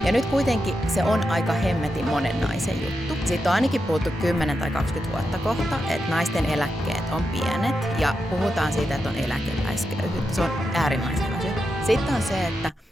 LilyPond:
<<
  \new Staff \with { instrumentName = "Sitar" } { \time 4/4 \tempo 4 = 76 g'4~ g'16 c'8 a8. a8 r4 | r2. e'16 g'8.~ | g'4~ g'16 c'8 a8. a8 r4 | r4 c'16 e'16 g'16 e'16 g'16 a'16 g'8 <cis' e'>8 r8 | }
  \new Staff \with { instrumentName = "Distorted electric guitar" } { \clef bass \time 4/4 <a, e a>2.~ <a, e a>8 <a, e a>8 | <a, e a>2.~ <a, e a>8 <a, e a>8 | <a, e a>2.~ <a, e a>8 <a, e a>8 | <a, e a>2.~ <a, e a>8 <a, e a>8 | }
  \new Staff \with { instrumentName = "Fingered electric bass" } { \clef bass \time 4/4 a,,16 a,,8. e,8 a,8. a,,16 r16 a,,8. cis,8 | a,16 g,8. a,8 cis,8. a,,8 g,,8 r16 a,8 | a,,16 a,,8. e,8 a,8. a,,16 r16 a,,8. cis,8 | a,16 g,8. a,8 cis,8. a,,8 g,,16 cis,16 e,,16 g,,16 a,,16 | }
  \new DrumStaff \with { instrumentName = "Drums" } \drummode { \time 4/4 <bd tomfh>8 tomfh8 bd16 tomfh8. <bd tomfh>8 tomfh8 <bd sn toml>16 tomfh8. | <bd tomfh>8 tomfh8 bd16 tomfh8. <bd tomfh>8 tomfh8 <bd sn toml>16 tomfh8. | <bd tomfh>8 tomfh8 bd16 tomfh8. <bd tomfh>8 tomfh8 <bd sn toml>16 tomfh8. | <bd tomfh>8 tomfh16 toml16 <bd sn>16 tomfh16 toml8 <bd tomfh>8 tomfh8 <bd toml>16 tomfh8. | }
>>